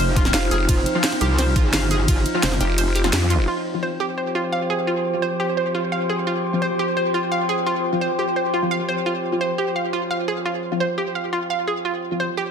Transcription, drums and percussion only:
0.16 kick loud
0.16 closed hi-hat medium
0.25 snare soft
0.34 snare loud
0.34 closed hi-hat medium
0.34 ride medium
0.51 closed hi-hat medium
0.69 kick loud
0.69 closed hi-hat loud
0.69 ride medium
0.86 closed hi-hat medium
1.04 snare loud
1.04 closed hi-hat loud
1.04 ride medium
1.12 snare soft
1.21 closed hi-hat medium
1.38 snare medium
1.38 closed hi-hat loud
1.38 ride medium
1.56 kick loud
1.56 closed hi-hat medium
1.73 snare loud
1.73 closed hi-hat loud
1.73 ride medium
1.91 closed hi-hat medium
2.08 kick loud
2.08 closed hi-hat loud
2.08 ride medium
2.26 closed hi-hat medium
2.43 snare loud
2.43 closed hi-hat loud
2.43 ride medium
2.52 snare soft
2.61 closed hi-hat medium
2.78 closed hi-hat loud
2.78 ride medium
2.95 closed hi-hat medium
3.04 snare soft
3.13 snare loud
3.13 closed hi-hat loud
3.13 ride medium
3.30 closed hi-hat medium

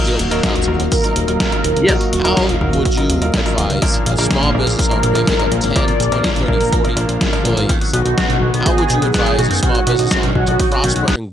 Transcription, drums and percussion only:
0.07 closed hi-hat soft
0.19 closed hi-hat medium
0.31 closed hi-hat soft
0.43 kick loud
0.43 snare loud
0.43 closed hi-hat loud
0.56 closed hi-hat soft
0.80 closed hi-hat soft
0.92 kick loud
0.92 closed hi-hat medium
1.04 closed hi-hat soft
1.16 closed hi-hat medium
1.28 closed hi-hat soft
1.40 kick loud
1.40 snare loud
1.40 closed hi-hat medium
1.52 closed hi-hat soft
1.64 closed hi-hat medium
1.76 closed hi-hat soft
1.89 kick loud
1.89 closed hi-hat medium
2.01 closed hi-hat soft
2.13 closed hi-hat medium
2.25 closed hi-hat soft
2.37 kick loud
2.37 snare loud
2.37 closed hi-hat medium
2.49 closed hi-hat soft
2.61 kick medium
2.73 closed hi-hat soft
2.85 kick loud
2.85 closed hi-hat medium
2.98 closed hi-hat soft
3.10 closed hi-hat medium
3.22 closed hi-hat soft
3.34 kick loud
3.34 snare loud
3.34 closed hi-hat medium
3.46 closed hi-hat soft
3.58 closed hi-hat medium
3.70 closed hi-hat soft
3.82 kick loud
3.82 closed hi-hat medium
3.94 closed hi-hat soft
4.06 closed hi-hat medium
4.18 closed hi-hat soft
4.31 kick loud
4.31 snare loud
4.31 closed hi-hat medium
4.43 closed hi-hat soft
4.67 closed hi-hat soft
4.79 kick loud
4.79 closed hi-hat medium
4.91 closed hi-hat soft
5.03 closed hi-hat medium
5.15 closed hi-hat soft
5.27 kick loud
5.27 snare loud
5.27 closed hi-hat medium
5.39 closed hi-hat soft
5.52 closed hi-hat medium
5.64 closed hi-hat soft
5.76 kick loud
5.76 closed hi-hat medium
5.88 closed hi-hat soft
6.00 closed hi-hat medium
6.12 closed hi-hat soft
6.24 kick loud
6.24 snare loud
6.24 closed hi-hat medium
6.36 closed hi-hat soft
6.48 kick medium
6.61 closed hi-hat soft
6.73 kick loud
6.73 closed hi-hat medium
6.85 closed hi-hat soft
6.97 closed hi-hat medium
7.09 closed hi-hat soft
7.21 kick loud
7.21 snare loud
7.21 closed hi-hat medium
7.33 closed hi-hat soft
7.45 closed hi-hat medium
7.57 closed hi-hat soft
7.69 kick loud
7.69 closed hi-hat medium
7.81 closed hi-hat soft
7.93 closed hi-hat medium
8.06 closed hi-hat soft
8.18 kick loud
8.18 snare loud
8.18 closed hi-hat medium
8.30 closed hi-hat soft
8.54 closed hi-hat soft
8.66 kick loud
8.66 closed hi-hat medium
8.78 closed hi-hat soft
8.90 closed hi-hat medium
9.02 closed hi-hat soft
9.14 kick loud
9.14 snare loud
9.14 closed hi-hat medium
9.26 closed hi-hat soft
9.39 closed hi-hat medium
9.51 closed hi-hat soft
9.63 kick loud
9.63 closed hi-hat medium
9.75 closed hi-hat soft
9.87 closed hi-hat medium
9.99 closed hi-hat soft
10.11 kick loud
10.11 snare loud
10.11 closed hi-hat medium
10.23 closed hi-hat soft
10.35 kick medium
10.47 closed hi-hat soft
10.60 kick loud
10.60 closed hi-hat medium
10.72 closed hi-hat soft
10.84 closed hi-hat medium
10.96 closed hi-hat soft
11.08 kick loud
11.08 snare loud
11.08 closed hi-hat medium

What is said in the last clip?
deal with the consequences of it. Yes. How would you advise a small business owner, maybe they got 10, 20, 30, 40 employees, how would you advise a small business owner to prosper and